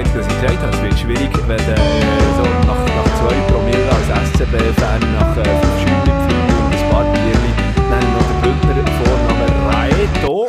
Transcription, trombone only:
X:1
M:4/4
L:1/8
Q:"Swing" 1/4=140
K:D
V:1 name="Trombone"
z8 | D C2 B, B, A, A, G,- | G,2 z6 | E D2 C C B, C D- |
D2 z2 G F2 F | F E D C3 z2 |]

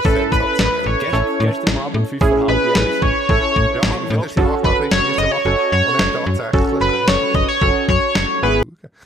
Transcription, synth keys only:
X:1
M:4/4
L:1/8
Q:1/4=111
K:F#dor
V:1 name="Synth keys"
[CEA]3 z [CEA]3 z | [CEG]3 z [CEA]3 z | [CFA]3 z [CFA]3 z | [CFA]3 z [CFA]3 [B,EG] |]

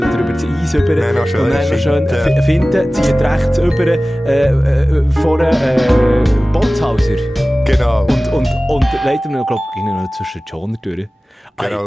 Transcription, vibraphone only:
X:1
M:4/4
L:1/8
Q:"Swing 16ths" 1/4=82
K:Ebm
V:1 name="Vibraphone"
z2 A B d2 e c | =c2 B2 z4 | z2 A B =d2 e f | =g2 =a2 z4 |]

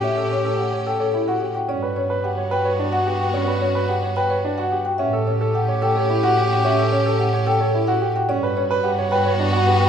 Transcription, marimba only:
X:1
M:3/4
L:1/16
Q:1/4=109
K:Amix
V:1 name="Marimba"
e z c z f z g A z f z g | d z c z f z g B z f z g | d z c z f z g B z f z g | e z c z f z g A z f z g |
e z c z f z g A z f z g | d z c z f z g B z f z g |]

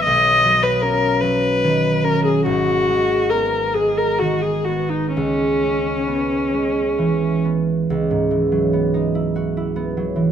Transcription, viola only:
X:1
M:6/8
L:1/16
Q:3/8=47
K:C#dor
V:1 name="Viola"
d3 B A2 B4 A G | F4 A2 G A F G F D | C8- C2 z2 | z12 |]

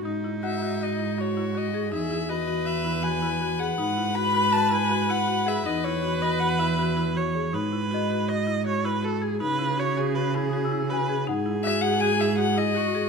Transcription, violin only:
X:1
M:5/4
L:1/8
Q:1/4=161
K:G#phr
V:1 name="Violin"
z2 e2 d2 c2 d2 | e2 d2 e2 g3 f- | f2 b2 a g2 f2 e | d c2 d f e2 z3 |
z8 z2 | z8 z2 | z2 e f g e f d3 |]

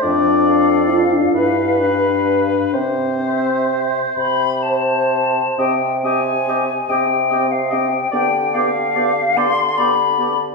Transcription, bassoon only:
X:1
M:6/8
L:1/8
Q:3/8=46
K:C
V:1 name="Bassoon" clef=bass
F,,3 G,,3 | C,3 C,3 | [K:Cm] C,3 C,3 | D,3 D,3 |]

